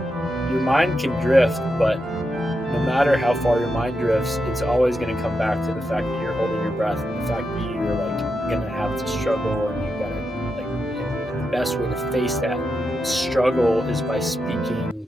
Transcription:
0.12 E2 E3 B4 D5
0.27 B1 B2
0.59 C2 C3
0.75 D2 D3
1.05 E2 E3 C5 E5
1.22 B4
1.38 A4
1.54 F2 F3 G4
1.68 C2 C3 F4
1.85 E4
2.01 F2 F3 A3 F4 F5
2.16 D4
2.32 E2 E3 G5
2.49 E4
2.64 D2 D3 F4 A5
2.97 C2 C3 C4 G4
3.29 B1 B2
3.44 A4
3.60 A1 A2 E4
3.93 C2 C3 A3 A4 E5
4.09 B3
4.24 C4
4.41 E4
4.57 D4
4.73 C4
4.89 E2 E3 B3 E4 E5
5.05 A3
5.21 G#3
5.37 A3
5.53 B3
5.69 C4
5.86 A1 A2 C4 F4 C5
6.02 E3 G4
6.18 C2 C3 A4
6.34 F3 B4
6.50 E2 E3 G3 A4
6.66 G4
6.81 D2 D3 A3 F4 D5
6.88 E5
6.95 E4 D5
7.12 B1 B2 D4
7.27 B3 F4
7.43 A1 A2 F3 G4
7.59 F4
7.74 G#1 G#2 G#3 E4 E5
8.07 C2 C3 D4
8.23 A3
8.39 B1 B2 B3 E4
8.71 A1 A2 C4 F4 C5
8.85 G4
9.01 G1 G2 A4
9.18 G4
9.34 A1 A2 F4
9.50 E4
9.66 F1 F2 B3 D4 D5
9.82 A3
9.99 G1 G2 E4
10.14 B3
10.29 A1 A2 C4 F4
10.61 B1 B2 D4 G4
10.77 A4
10.93 C2 C3 B4
11.09 E4 A4
11.25 D2 D3 B3 G4
11.41 F4
11.57 E2 E3 B3 G4 B4
11.73 B1 B2
11.88 E5
12.04 C2 C3
12.19 D2 D3 D5
12.51 E2 E3 C4 E4 C5
12.67 F4
12.83 G4
12.98 F2 F3 E4
13.15 C2 C3 F4
13.30 G4
13.46 E2 E3 B3 E4 E5
13.61 F4
13.77 D2 D3
13.93 G4
14.09 E2 E3 A4
14.39 F2 F3 A3 B4 D5
14.54 C5
14.72 E2 E3 D5
14.87 C5 E5

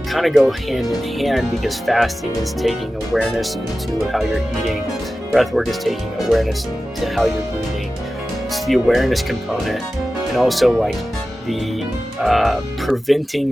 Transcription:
Already playing: F#4
0.03 F2 A#2 D#3 G#3 C#4 C5 C#5 D#5 G#5, kick, ride
0.28 G#4
0.36 A#2 D#3 G#3 C#4, hi-hat pedal, ride
0.41 A#4
0.57 F2 C#3 F3 A#3 A#4, kick, ride
0.70 C#2 A#2 D#3 G#3 C#4
0.82 snare
0.91 F3 C4 C#4 D#4 G#4, snare
1.02 A#2 D#3 G#3 C#4, hi-hat pedal, high tom
1.15 high tom
1.24 G2 C#3 F3 G#3 C4 C#4 G#4, high tom
1.35 F#2 C#3 F3 G#3 A#3 C#4 D#4 F4 A#4 D#5 F5 G#5, kick, crash
1.57 C#3 F3 A#3 C4 F4 G#4 C5, kick, crash
1.69 F2 F#2 F3 A#3 D#4, hi-hat pedal
1.89 F3 A#3 C#4 F4 G#4 C#5
2.02 D#2 F#2 F3 A#3 D#4, kick, ride
2.21 C#3 F3 G#3 A#3 C#4 D#4 F4 G#4 A#4, muted upright bass stroke
2.35 C#2 F#2 F3 A#3 D#4, kick, snare, hi-hat pedal, ride
2.55 A#2 D#3 F#3 A#3 C4 D4 F#4
2.68 C2 C3 F#3 A#3 D#4 A#4 C5 D#5 F#5, kick, ride
3.01 A#1 C3 F3 F#3 G#3 A#3 D4 D#4 G#4, kick, snare, hi-hat pedal, ride
3.20 C3 D#3 F#3 A3 C4 D#4 A4 D#5 F5 A5, kick, ride
3.33 A1 F3 A3 D#4, kick, ride
3.38 F#4
3.54 F#3 A3 C4 D#4 F4
3.67 C2 F3 A3 D#4 F#4, kick, snare, hi-hat pedal, ride
3.86 F#3 A#3 C4 D#4 A#4, kick, ride
3.99 A#1 F3 G#3 A#3 C4 C#4 F4 C5, kick, ride
4.04 G#4 C5
4.20 F3 G#3 C#4 F4 C5 C#5, kick, crash
4.33 C#2 A#3 C#4 G#4 C5, hi-hat pedal
4.45 A#1
4.52 F3 G#3 C#4 D#4 G#4 A#4 C5 C#5 D#5 G#5, ride
4.56 G#1
4.67 F2 A#3 C#4 G#4 C5, kick, ride
4.85 F3 G#3 A#3 C4 C#4 F4 A#4 C5 C#5 G#5
4.99 E2 A#3 C#4 G#4 C5, kick, snare, hi-hat pedal, ride
5.18 A#2 C#3 F#3 G#3 C#4 F4 G#4
5.32 D#2 D#3 F#3 C#4 F4 F#4 C#5 D#5 F5, kick, ride
5.64 A#2 C#3 D#3 F#3 A#3 C#4 F4 F#4 A#4 C#5 D#5 F5, kick, snare, hi-hat pedal, ride
5.83 D#3 F#3 A3 C4 D#4 F#4 C5, snare, ride
5.97 G#2 F#3 A3 C4, kick, ride
6.18 F#3 A3 C4 D#4 G#4 A4 C5 F#5, muted upright bass stroke, snare
6.30 C2 G#2 F#3 A3 C4, kick, snare, hi-hat pedal, ride
6.47 C3 D#3 G#3
6.52 F#3 C4 D#4 G#4, ride
6.60 A#2 C#3 F3 A#3
6.64 C#2 F3 G#3 A#3 D#4 F4 A#4, kick, ride
6.81 G#3 A#3 C#4
6.86 A#3 F4 G#4 C#5
6.97 B1 C#3 F3 G#3 A#3 C#4 D#4 F4, kick, snare, hi-hat pedal, ride
7.14 G#3 A#3 D#4, kick, crash
7.19 A#3 F4 G#4 D#5
7.29 A#1 C#3 F3 A#3 D#4
7.46 F3 G#3 C4
7.51 A#3 F4 G#4 C5, kick
7.63 C2 C#3 F3 A#3 D#4, kick, snare, hi-hat pedal, ride
7.81 A#2 F3 G#3 A#3 D#4 F4 A#4, ride
7.95 C#2 C#3 F3 G#3 B3 C#4 F4 B4, kick, ride
7.99 B3 F4
8.13 F3 G#3 C#4
8.18 B3 F4 G#4 C#5
8.29 A#1 C#3 G#3 B3 F4, kick, snare, hi-hat pedal, ride
8.46 G#3 B3 C#4 D#4 G#4 B4 C#5 D#5 G#5, ride
8.50 B4 F5
8.62 B1 C#3 G#3 B3 F4, kick, ride
8.73 G#1
8.81 F1 F3 G#3 B3 C#4 D#4 F4 G#4 C#5
8.95 C#2 C#3 G#3 B3 F4, kick, snare, hi-hat pedal, ride
9.13 C#3 D#3 F#3 G#3 C#4 D#4 G#4, kick, crash
9.27 F#2 D#3 A#3 C#4
9.47 C#3 D#3 F#3 A#3 C#4 D#4 A#4
9.60 F2 F#2 D#3 A#3 C#4, kick, snare, hi-hat pedal, ride
9.80 C#5 D#5 F#5 A#5, ride
9.92 D#2 F#2 D#3 G#3 A#3 C4 C#4 F4 C5, kick, ride
10.13 D#3 G#3 A#3 C#4 D#4 F#4 C#5 D#5 F#5 G#5
10.26 C#2 F#2 D#3 A#3 C#4, kick, snare, hi-hat pedal, ride
10.47 F3 G3 A#3 D#4 F4 G4 D5
10.58 C2 C3 F3 A#3 D#4, kick, ride
10.80 D#3 G3 A#3 D4 D#4 A#4
10.93 G2 C3 F3 A#3 D#4, kick, snare, hi-hat pedal, ride
11.13 C#3 D#3 A3 C#4 G#4 A4 C#5 D#5 F5 A5, kick, crash
11.25 F2 D#3 A3 C#4
11.45 F3 A3 C#4 D#4 G#4
11.58 F2 G#2 D#3 A3 C#4, hi-hat pedal, high tom
11.70 high tom
11.79 A#2 F3 C4 C#4 D#4 A#4 B4, high tom
11.91 F2 A#2 G#3 C#4 D#4 C5, kick, crash
12.12 C#5, ride
12.25 C#2 A#2 G#3 C#4 D#4 A#4, kick, hi-hat pedal
12.44 G#4, muted upright bass stroke, kick, crash
12.58 C2 A#2 G#3 C#4 D#4
12.77 F3 C4 C#4 D#4 F#4 G#4

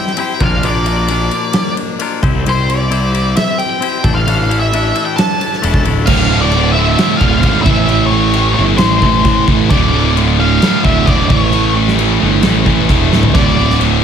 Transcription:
Already playing: G3 C4 E4 G4 C5 G5
0.07 snare
0.17 C4 E4 G4 C5 G5, ride
0.40 A#1 A#2 F3 A#3 D4 F4 A#4 F5, kick, ride
0.63 A#2 F3 A#3 D4 F4 A#4 D5, ride
0.86 A#3 D4 F4 A#4 D5, ride
1.08 A#2 F3 A#3 D4 F4 A#4, ride
1.31 A#3 D4 F4 A#4, ride
1.53 snare, ride
1.77 ride
1.99 A#3 D4 F4 A#4, ride
2.23 C2 C3 G3 C4 E4 G4 C5, kick, ride
2.45 C2 C3 G3 C4 E4 G4 C5, ride
2.49 C5
2.68 C4 E4 G4 C5 D5, ride
2.89 C3 G3 C4 E4 G4 C5, ride
3.12 C4 E4 G4 C5, ride
3.36 E5, snare, ride
3.58 G5, ride
3.70 G5
3.80 C4 E4 G4 C5, ride
4.04 A1 A2 E3 A3 D4 A4, kick, ride
4.15 F5
4.26 A2 E3 A3 D4 A4, ride
4.49 A3 D4 E4 A4, ride
4.60 E5
4.72 A2 E3 A3 D4 E4 A4, ride
4.94 A3 D4 E4 A4, ride
5.05 G5
5.16 A5, snare, ride
5.41 ride
5.53 snare
5.62 E1 A3 D4 E4 A4, ride
5.74 kick
5.84 D1 A3 D4 E4 A4, ride
6.06 D1 D2 A2 F5, kick, crash
6.11 D3
6.31 D2 A2 D3
6.41 D5
6.51 D2 A2, crash
6.56 D3
6.72 D2 A2 D3 E5
6.98 D2 A2 D3, snare, crash
7.17 D2 A2 D3 F5, kick
7.22 D1
7.42 G#1 D2 A2 D3, kick, crash
7.62 A1 A2 E3 A3 E5, kick
7.86 A2 E3 A3, crash
8.07 C#5
8.11 A2 E3 A3
8.33 A2 E3 A3, crash
8.54 A2 E3 A3 C#5
8.59 G1
8.77 A1 A2 E3 A3 C5, snare, crash
9.02 A1 A2 E3 A3, kick
9.25 A2 E3 A3, kick, crash
9.48 A1 A2 E3 A3, kick
9.70 D1 D2 A2 D3 D5, kick, crash
9.93 D2 A2 D3
10.15 D2 A2 D3, crash
10.39 D2 A2 D3 F5
10.62 D2 A2 D3, snare, crash
10.84 D1 D2 A2 D3 E5, kick
11.06 E1 D2 A2 D3 D5, kick, crash
11.29 A1 A2 E3 A3 C#5, kick
11.51 A2 E3 A3, crash
11.73 A2 E3 A3
11.88 snare
11.95 A2 E3 A3
11.99 A2 E3 A3, crash
12.20 G1 A2 E3 A3
12.42 A1 A2 E3 A3, snare, crash
12.64 A1 A2 E3 A3, kick
12.88 E1 A2 E3 A3, kick, crash
13.11 D1 A2 E3 A3, snare
13.23 floor tom
13.34 D1 D2 A2 D3 D5, kick, crash
13.57 D2 A2 D3
13.70 snare
13.79 D2 A2 D3, crash

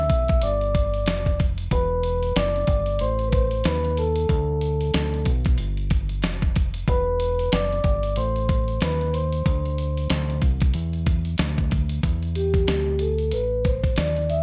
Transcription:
Already playing: E5 E6
0.10 B1, kick, closed hi-hat
0.28 kick, closed hi-hat
0.42 G1 D5 D6, closed hi-hat
0.61 closed hi-hat
0.75 kick, closed hi-hat
0.94 closed hi-hat
1.06 F1, snare, closed hi-hat
1.26 kick, closed hi-hat
1.40 kick, closed hi-hat
1.58 closed hi-hat
1.71 E1 B4 B5, kick, closed hi-hat
2.03 closed hi-hat
2.23 closed hi-hat
2.36 F#1 D5 D6, snare, closed hi-hat
2.56 closed hi-hat
2.67 G1, kick, closed hi-hat
2.86 closed hi-hat
2.99 A1 C5 C6, closed hi-hat
3.19 closed hi-hat
3.27 B4
3.32 C5 C6, kick, closed hi-hat
3.51 closed hi-hat
3.64 D#2 B4 B5, snare, closed hi-hat
3.84 closed hi-hat
3.97 A4 A5, closed hi-hat
4.16 closed hi-hat
4.29 D2, kick, closed hi-hat
4.61 closed hi-hat
4.81 closed hi-hat
4.94 D2, snare, closed hi-hat
5.14 closed hi-hat
5.25 B1, kick, closed hi-hat
5.45 kick, closed hi-hat
5.58 G1, closed hi-hat
5.77 closed hi-hat
5.90 kick, closed hi-hat
6.09 closed hi-hat
6.22 F1, snare, closed hi-hat
6.42 kick, closed hi-hat
6.56 kick, closed hi-hat
6.74 closed hi-hat
6.88 E1 B4 B5, kick, closed hi-hat
7.20 closed hi-hat
7.39 closed hi-hat
7.52 F#1 D5 D6, snare, closed hi-hat
7.72 closed hi-hat
7.84 G1, kick, closed hi-hat
8.03 closed hi-hat
8.16 A1 C5 C6, closed hi-hat
8.36 closed hi-hat
8.49 kick, closed hi-hat
8.68 closed hi-hat
8.81 D#2 B4 B5, snare, closed hi-hat
9.01 closed hi-hat
9.13 C5 C6, closed hi-hat
9.32 closed hi-hat
9.46 D2, kick, closed hi-hat
9.65 closed hi-hat
9.78 closed hi-hat
9.97 closed hi-hat
10.10 D2, snare, closed hi-hat
10.30 closed hi-hat
10.42 C2, kick, closed hi-hat
10.61 kick, closed hi-hat
10.74 E2, closed hi-hat
10.93 closed hi-hat
11.06 kick, closed hi-hat
11.25 closed hi-hat
11.38 D2, snare, closed hi-hat
11.58 kick, closed hi-hat
11.71 kick, closed hi-hat
11.89 closed hi-hat
12.03 E2, kick, closed hi-hat
12.23 closed hi-hat
12.35 G4, closed hi-hat
12.54 kick, closed hi-hat
12.67 D2, snare, closed hi-hat
12.99 A4, closed hi-hat
13.18 closed hi-hat
13.31 A1 B4, closed hi-hat
13.65 C5, kick, closed hi-hat
13.84 kick, closed hi-hat
13.96 D#2 D5, snare, closed hi-hat
14.16 closed hi-hat
14.30 E5, closed hi-hat

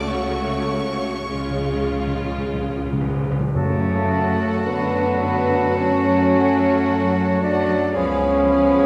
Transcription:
Already playing: C#2 C#3 A3 F#4
0.09 C#5 C#6
1.27 C#2 C#3 G#3 F4
1.35 C#3
1.51 C#3
1.59 C#3
1.67 C#3
1.83 C#3
1.92 C#3
1.99 C#3
2.07 C#3
2.15 C#3
2.23 C#3
2.31 C#3
2.38 C#3
2.45 C#3
2.53 C#3
2.61 C#3
2.69 C#3
2.77 C#3
2.85 C#3
2.93 C#3
3.01 C#3
3.08 C#3
3.16 C#3
3.24 C#3
3.32 C#3
3.39 C#3
3.47 C#3
3.54 F#2 C#3 F#3 A3 F#4 A4 A5
4.11 F#4 A4 F#5
4.66 F#2 D3 B3 B4
5.21 F#4 A4 F#5
5.77 F#2 F#3 C#4 C#5
6.32 F#4 A4 F#5
6.87 F#2
7.41 F#3 D4 F#4 A4 D5 F#5
7.94 C#2 F3 B3 C#4 G#4 B4 C#5 F5 B5
8.48 G#4 B4 F5

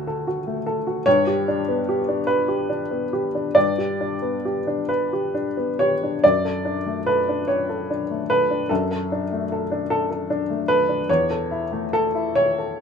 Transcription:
Already playing: D2 A3 F#4 A4
0.07 A4
0.27 F#4
0.47 A3
0.66 A4
0.87 F#4
1.06 G2 C#5
1.27 G4
1.48 D4
1.68 B3
1.89 G4
2.08 D4
2.27 B4
2.48 G4
2.69 D4
2.91 B3
3.13 G4
3.35 D4
3.55 G2 D5
3.78 G4
4.01 D4
4.22 B3
4.45 G4
4.67 D4
4.89 B4
5.13 G4
5.34 D4
5.57 B3
5.79 G4 C#5
6.03 D4
6.24 F#2 D5
6.45 A4
6.65 D4
6.86 A3
7.06 A4 B4
7.29 D4
7.48 C#5
7.69 A4
7.90 D4
8.11 A3
8.30 A4 B4
8.51 D4
8.69 F#2 A4
8.91 A4
9.12 D4
9.32 A3
9.52 A4
9.72 D4
9.90 A4
10.11 A4
10.30 D4
10.50 A3
10.68 A4 B4
10.89 D4
11.09 E2 C#5
11.30 A4
11.51 E4
11.72 A3
11.93 A4
12.15 E4
12.35 C#5
12.58 A4

